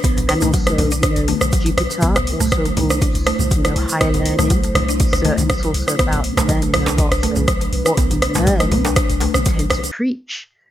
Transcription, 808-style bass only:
X:1
M:4/4
L:1/16
Q:"Swing 16ths" 1/4=121
K:Bphr
V:1 name="808-style bass" clef=bass
B,,,3 B,,,3 B,,,3 B,,, z B,,,3 B,,, z | C,,3 C,,3 C,,3 C,, z C,,3 C,, z | C,,3 C,,3 C,,3 C,, z C,,3 C,, z | B,,,3 B,,,3 B,,,3 B,,, z B,,,3 B,,, z |
B,,,3 B,,,3 B,,,3 B,,, z B,,,3 B,,, z |]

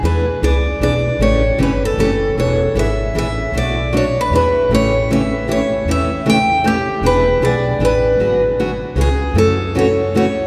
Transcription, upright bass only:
X:1
M:3/4
L:1/8
Q:"Swing" 1/4=154
K:Emix
V:1 name="Upright bass" clef=bass
E,,2 C,,2 B,,,2 | A,,,2 =G,,,2 F,,,2 | E,,,2 G,,,2 A,,,2 | B,,,4 E,,2 |
A,,,6 | E,,6 | E,,,2 B,,,2 A,,,2 | G,,,4 C,,2 |
F,,6 |]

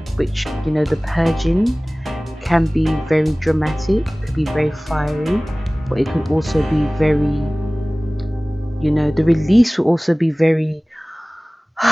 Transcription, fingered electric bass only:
X:1
M:4/4
L:1/16
Q:1/4=75
K:Ab
V:1 name="Fingered electric bass" clef=bass
A,,,2 A,,, z G,,,2 G,,, z C,,2 B,,, z A,,,3 z | F,,,2 A,,,2 A,,, C,, B,,, z A,,, z F,,, G,,, C,,2 E,,2 | A,,,16 |]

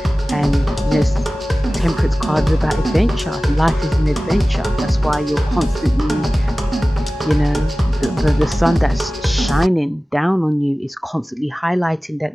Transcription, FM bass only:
X:1
M:4/4
L:1/16
Q:"Swing 16ths" 1/4=124
K:F#m
V:1 name="FM bass" clef=bass
z3 F,,, z F,,, E,,, z2 F,,, z4 F,,, z | z3 F,,, z F,,, E,,, z2 F,,, z4 F,,, z | z3 F,,, z F,,, E,,, z2 F,,, z4 F,,, z | z3 F,,, z F,,, E,,, z2 F,,, z4 F,,, z |
z3 F,,, z F,,, E,,, z2 F,,, z4 F,,, z |]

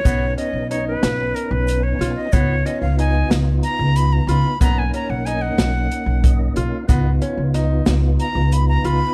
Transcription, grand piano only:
X:1
M:7/8
L:1/8
Q:1/4=92
K:Dbmix
V:1 name="Grand piano"
C D E2 z2 F | C D E2 z2 F | C D E2 z2 F | C D E2 z2 F |]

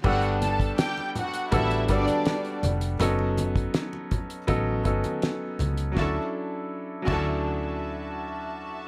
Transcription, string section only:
X:1
M:4/4
L:1/8
Q:1/4=81
K:D
V:1 name="String section"
[Ff] [Aa] [Gg] [Ff] [Ee] [Dd]2 z | z8 | [Fea] z2 [Fea]4- [Fea] |]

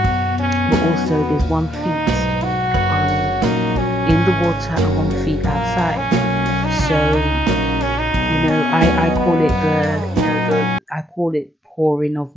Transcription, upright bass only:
X:1
M:4/4
L:1/8
Q:1/4=89
K:B
V:1 name="Upright bass" clef=bass
F,,2 E,,2 D,,2 B,,,2 | F,,,2 A,,,2 G,,,2 F,,,2 | A,,,2 B,,,2 C,,2 A,,,2 | B,,, z D,,2 F,,2 A,,2 |]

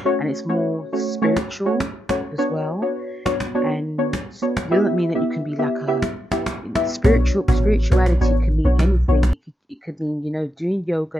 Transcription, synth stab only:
X:1
M:4/4
L:1/16
Q:1/4=103
K:Bm
V:1 name="Synth stab"
[A,CFc]3 [A,CFc]3 [A,CFc]2 [A,CFc] z2 [A,CFc] z2 [A,CFc] z | [B,DFc]3 [B,DFc]3 [B,DFc]2 [B,DFc] z2 [B,DFc] z2 [B,DFc] z | [B,EGe]3 [B,EGe]3 [B,EGe]2 [B,EGe] z2 [B,EGe] z2 [B,EGe] z | [B,DFc]3 [B,DFc]3 [B,DFc]2 [B,DFc] z2 [B,DFc] z2 [B,DFc] z |]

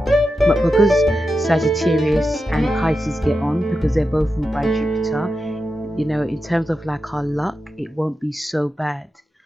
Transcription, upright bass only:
X:1
M:4/4
L:1/16
Q:"Swing" 1/4=97
K:Am
V:1 name="Upright bass" clef=bass
A,,, z A,,,6 E,,8 | A,,, z A,,,6 E,,4 B,,,2 A,,,2 | A,,,16- | A,,,16 |]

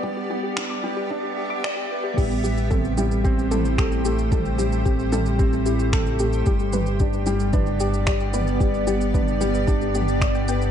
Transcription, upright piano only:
X:1
M:4/4
L:1/8
Q:1/4=112
K:Am
V:1 name="Upright piano"
G, G, D G, D G d B, | G, G, C G, C E A A, | G, G, C G, C E A A, | G, G, D G, D G d B, |
G, G, D G, D G d B, |]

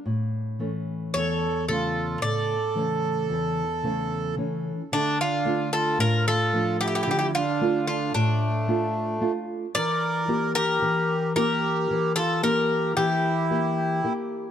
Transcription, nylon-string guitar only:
X:1
M:9/8
L:1/8
Q:3/8=37
K:Dm
V:1 name="Nylon-string guitar"
A,, [E,A,^C] E,, [^C,A,] A,, [C,E,A,] E,, [C,E,A,] [E,A,C] | D, [A,DF] A,, [F,A,D] D, [A,DF] A,, [A,DF] [A,DF] | E, [B,EG] E, [B,EG] E, [B,EG] E, [B,EG] [B,EG] |]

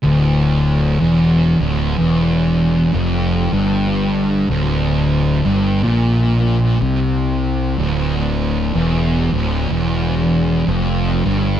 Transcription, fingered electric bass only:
X:1
M:4/4
L:1/8
Q:"Swing" 1/4=62
K:Dm
V:1 name="Fingered electric bass" clef=bass
D,,,2 E,,, D,,, E,,,2 F,,, G,,,- | G,,, D,,,2 G,,, B,,,2 C,,2 | D,,,2 E,,, D,,, E,,,2 F,,, G,,, |]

